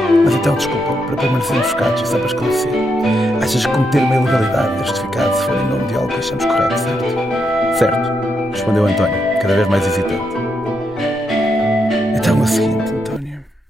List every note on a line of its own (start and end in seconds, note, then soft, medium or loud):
0.00 0.54 G2 medium
0.00 0.30 E4 medium
0.00 0.25 G4 medium
0.00 0.24 B4 medium
0.00 0.25 D5 medium
0.00 0.28 E5 medium
0.00 0.24 G5 medium
0.00 0.25 B5 medium
0.25 0.74 G3 soft
0.25 0.75 B3 soft
0.25 0.75 D4 medium
0.25 0.61 G4 medium
0.25 0.41 B4 medium
0.25 0.40 D5 medium
0.25 0.41 G5 medium
0.25 0.58 G5 medium
0.25 0.40 B5 medium
0.41 0.55 B4 soft
0.41 0.55 D5 soft
0.41 0.56 B5 medium
0.56 1.16 D3 medium
0.56 0.87 G4 medium
0.56 1.04 A4 medium
0.56 0.86 B4 medium
0.56 0.86 D5 medium
0.56 0.85 G5 medium
0.56 1.03 A5 medium
0.56 0.87 B5 medium
0.86 1.12 G3 soft
0.86 1.12 B3 soft
0.86 1.13 D4 medium
0.86 1.02 B4 medium
0.86 1.01 D5 medium
0.86 1.02 G5 medium
0.86 1.00 B5 medium
1.02 1.16 B4 soft
1.02 1.17 D5 soft
1.02 1.17 B5 soft
1.17 1.77 E2 medium
1.17 1.48 E4 medium
1.17 1.48 B4 medium
1.17 1.53 B4 loud
1.17 1.48 E5 medium
1.17 1.48 G5 medium
1.17 1.49 B5 medium
1.17 1.51 B5 medium
1.49 1.98 G3 soft
1.49 1.98 B3 soft
1.49 1.64 E4 medium
1.49 1.98 E4 medium
1.49 1.64 E5 medium
1.49 1.81 E5 medium
1.49 1.64 G5 medium
1.49 1.64 B5 medium
1.49 1.80 E6 medium
1.65 1.79 E4 soft
1.65 1.79 E5 soft
1.65 1.80 B5 soft
1.79 2.39 B2 medium
1.79 2.10 E4 medium
1.79 2.10 B4 medium
1.79 2.09 D5 medium
1.79 2.10 E5 medium
1.79 2.09 G5 medium
1.79 2.10 B5 medium
1.79 2.08 D6 medium
2.09 2.34 G3 soft
2.09 2.34 B3 soft
2.09 2.34 E4 medium
2.09 2.26 E4 medium
2.09 2.43 B4 medium
2.09 2.25 E5 medium
2.09 2.26 G5 medium
2.09 2.43 B5 medium
2.09 2.25 B5 medium
2.26 2.41 E4 soft
2.26 2.41 E5 soft
2.26 2.41 B5 soft
2.40 3.00 D3 medium
2.40 2.71 F#4 loud
2.40 2.71 A4 medium
2.40 2.72 D5 medium
2.40 2.71 F#5 medium
2.40 2.72 F#5 medium
2.71 3.20 A3 soft
2.71 3.21 D4 soft
2.71 3.21 F#4 soft
2.71 3.04 A4 medium
2.71 2.87 A4 medium
2.71 2.88 D5 medium
2.71 2.86 F#5 medium
2.71 3.05 A5 medium
2.87 3.02 D5 soft
2.87 3.02 F#5 soft
3.03 3.62 A2 medium
3.03 3.32 A4 medium
3.03 3.40 B4 medium
3.03 3.33 D5 medium
3.03 3.33 F#5 medium
3.03 3.48 B5 medium
3.33 3.57 A3 soft
3.33 3.57 D4 soft
3.33 3.58 F#4 soft
3.33 3.48 A4 medium
3.33 3.48 D5 medium
3.33 3.47 F#5 medium
3.48 3.64 D5 soft
3.48 3.63 F#5 soft
3.64 4.23 C3 medium
3.64 3.94 E4 medium
3.64 3.94 G4 medium
3.64 3.96 C5 loud
3.64 3.94 C5 medium
3.64 3.94 E5 medium
3.64 3.95 G5 medium
3.64 3.97 C6 medium
3.95 4.43 C4 soft
3.95 4.43 E4 soft
3.95 4.10 E4 medium
3.95 4.44 G4 medium
3.95 4.09 C5 medium
3.95 4.10 E5 medium
3.95 4.27 G5 medium
3.95 4.09 G5 medium
4.10 4.24 E4 soft
4.10 4.25 C5 soft
4.10 4.25 G5 soft
4.25 4.85 G2 medium
4.25 4.55 E4 medium
4.25 4.56 G4 medium
4.25 4.55 C5 medium
4.25 4.55 E5 medium
4.25 4.40 E5 medium
4.25 4.56 G5 medium
4.25 4.40 E6 medium
4.41 4.47 E5 medium
4.41 4.47 E6 medium
4.55 4.80 C4 soft
4.55 4.80 E4 soft
4.55 4.71 E4 medium
4.55 4.80 G4 medium
4.55 4.71 C5 medium
4.55 4.88 D5 medium
4.55 4.71 E5 medium
4.55 4.70 G5 medium
4.55 4.88 D6 medium
4.71 4.87 E4 soft
4.71 4.86 C5 soft
4.71 4.86 G5 medium
4.86 5.45 G2 medium
4.86 5.17 G4 medium
4.86 5.16 B4 medium
4.86 5.16 D5 medium
4.86 5.15 G5 medium
4.86 5.17 B5 medium
5.16 5.65 B3 soft
5.16 5.66 D4 soft
5.16 5.66 G4 medium
5.16 5.31 B4 medium
5.16 5.31 D5 medium
5.16 5.47 D5 medium
5.16 5.32 G5 medium
5.16 5.30 B5 medium
5.16 5.46 D6 medium
5.31 5.47 B4 soft
5.31 5.47 D5 soft
5.31 5.47 B5 soft
5.48 6.07 D3 medium
5.48 5.78 G4 medium
5.48 5.78 B4 medium
5.48 5.92 B4 medium
5.48 5.78 D5 medium
5.48 5.78 G5 medium
5.48 5.90 B5 medium
5.48 5.78 B5 medium
5.78 6.02 B3 soft
5.78 6.03 D4 soft
5.78 6.03 G4 medium
5.78 5.93 B4 medium
5.78 5.93 D5 medium
5.78 5.93 G5 medium
5.78 5.92 B5 medium
5.94 6.08 B4 soft
5.94 6.09 D5 soft
5.94 6.08 B5 medium
6.08 6.68 E2 medium
6.08 6.38 E4 medium
6.08 6.39 G4 medium
6.08 6.39 B4 medium
6.08 6.17 B4 loud
6.08 6.38 E5 medium
6.08 6.39 G5 medium
6.08 6.17 B5 medium
6.39 6.88 B3 soft
6.39 6.54 E4 medium
6.39 6.88 E4 soft
6.39 6.89 G4 medium
6.39 6.53 B4 medium
6.39 6.54 E5 medium
6.39 6.68 E5 medium
6.39 6.53 G5 medium
6.39 6.68 E6 medium
6.54 6.69 E4 soft
6.54 6.69 B4 medium
6.54 6.69 G5 soft
6.69 7.29 B2 medium
6.69 7.00 E4 medium
6.69 7.00 G4 medium
6.69 7.00 B4 medium
6.69 6.76 D5 medium
6.69 6.99 E5 medium
6.69 7.00 G5 medium
6.69 6.77 D6 medium
6.86 6.99 B4 medium
6.86 6.99 B5 medium
7.00 7.24 B3 soft
7.00 7.24 E4 soft
7.00 7.16 E4 medium
7.00 7.25 G4 medium
7.00 7.15 A4 medium
7.00 7.16 B4 medium
7.00 7.15 E5 medium
7.00 7.15 G5 medium
7.00 7.15 A5 medium
7.16 7.29 E4 soft
7.16 7.23 B4 medium
7.16 7.30 B4 soft
7.16 7.29 G5 medium
7.16 7.22 B5 medium
7.30 7.90 E2 medium
7.30 7.60 E4 medium
7.30 7.61 G4 medium
7.30 7.60 B4 medium
7.30 7.59 E5 medium
7.30 8.19 E5 loud
7.30 7.60 G5 medium
7.30 8.18 E6 medium
7.61 8.10 B3 soft
7.61 7.75 E4 medium
7.61 8.10 E4 soft
7.61 8.11 G4 medium
7.61 7.75 B4 medium
7.61 7.76 E5 medium
7.61 7.74 G5 medium
7.76 7.90 E4 soft
7.76 7.91 B4 soft
7.76 7.91 G5 soft
7.91 8.51 B2 medium
7.91 8.21 E4 medium
7.91 8.22 G4 medium
7.91 8.21 B4 medium
7.91 8.21 E5 medium
7.91 8.21 G5 medium
8.22 8.47 B3 soft
8.22 8.37 E4 medium
8.22 8.47 E4 soft
8.22 8.47 G4 medium
8.22 8.36 B4 medium
8.22 8.37 E5 medium
8.22 8.36 G5 medium
8.37 8.53 E4 soft
8.37 8.52 B4 soft
8.37 8.51 G5 medium
8.52 9.12 G2 medium
8.52 8.83 G4 medium
8.52 8.82 B4 medium
8.52 8.82 D5 medium
8.52 8.82 D5 loud
8.52 8.81 G5 medium
8.52 8.82 B5 medium
8.82 9.33 B3 soft
8.82 9.33 D4 soft
8.82 9.33 G4 soft
8.82 8.97 B4 medium
8.82 8.97 D5 medium
8.82 8.98 G5 medium
8.82 8.96 B5 medium
8.86 9.49 E5 loud
8.97 9.11 B4 soft
8.97 9.11 D5 soft
8.97 9.11 B5 soft
9.12 9.73 D3 medium
9.12 9.43 G4 medium
9.12 9.43 B4 medium
9.12 9.43 D5 medium
9.12 9.42 G5 medium
9.12 9.44 B5 medium
9.43 9.69 B3 soft
9.43 9.69 D4 soft
9.43 9.69 G4 medium
9.43 9.58 B4 medium
9.43 9.57 D5 medium
9.43 9.69 D5 medium
9.43 9.59 G5 medium
9.43 9.57 B5 medium
9.58 9.74 B4 soft
9.58 9.74 D5 soft
9.58 9.74 B5 soft
9.70 9.79 D5 medium
9.74 10.34 E2 medium
9.74 10.03 E4 medium
9.74 10.05 G4 medium
9.74 10.10 B4 medium
9.74 10.04 E5 medium
9.74 10.03 G5 medium
9.74 10.04 B5 medium
10.04 10.54 B3 soft
10.04 10.20 E4 medium
10.04 10.54 E4 soft
10.04 10.55 G4 medium
10.04 10.19 E5 medium
10.04 10.20 G5 medium
10.04 10.18 B5 medium
10.08 10.68 A4 medium
10.20 10.34 E4 soft
10.20 10.34 E5 soft
10.20 10.34 B5 medium
10.35 10.95 B2 medium
10.35 10.64 E4 medium
10.35 10.66 G4 medium
10.35 10.65 E5 medium
10.35 10.64 G5 medium
10.35 10.65 B5 medium
10.65 10.91 B3 soft
10.65 10.80 E4 medium
10.65 10.91 E4 soft
10.65 10.91 G4 medium
10.65 10.80 E5 medium
10.65 10.81 G5 medium
10.65 10.79 B5 medium
10.80 10.97 E4 soft
10.80 10.95 E5 soft
10.80 10.96 B5 soft
10.96 11.57 D3 medium
10.96 11.26 A4 medium
10.96 11.27 D5 medium
10.96 11.27 D5 loud
10.96 11.27 F#5 medium
11.27 11.77 A3 soft
11.27 11.78 D4 soft
11.27 11.78 F#4 medium
11.27 11.43 A4 medium
11.27 11.43 D5 medium
11.27 11.91 E5 loud
11.27 11.42 F#5 medium
11.43 11.58 D5 soft
11.43 11.58 F#5 soft
11.59 12.18 A2 medium
11.59 11.87 A4 medium
11.59 11.88 D5 medium
11.59 11.89 F#5 medium
11.89 12.14 A3 soft
11.89 12.14 D4 soft
11.89 12.14 F#4 medium
11.89 12.04 A4 medium
11.89 12.03 D5 medium
11.89 12.20 D5 medium
11.89 12.02 F#5 medium
12.03 12.18 D5 soft
12.03 12.18 F#5 soft
12.18 12.79 A2 medium
12.18 12.48 E4 medium
12.18 12.48 A4 medium
12.18 12.49 C5 medium
12.18 12.29 C5 loud
12.18 12.47 E5 medium
12.18 12.49 A5 medium
12.49 12.99 A3 soft
12.49 12.99 C4 soft
12.49 12.64 E4 medium
12.49 12.99 E4 medium
12.49 12.64 A4 medium
12.49 13.08 A4 medium
12.49 12.64 E5 medium
12.49 12.63 A5 medium
12.64 12.78 E4 soft
12.64 12.78 A4 soft
12.64 12.78 A5 soft
12.79 13.16 E2 medium
12.79 13.09 E4 medium
12.79 13.10 A4 medium
12.79 13.10 C5 medium
12.79 13.09 E5 medium
12.79 13.10 A5 medium
13.10 13.16 A3 soft
13.10 13.16 C4 soft
13.10 13.16 E4 medium
13.10 13.16 A4 medium
13.10 13.16 E5 soft
13.10 13.16 A5 medium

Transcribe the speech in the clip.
Mas então, desculpa, para permanecermos focados e só para esclarecer. Achas que cometer uma ilegalidade é justificado se for em nome de algo que achamos correto, certo? Certo, respondeu António, cada vez mais hesitante. Então é o seguinte, António.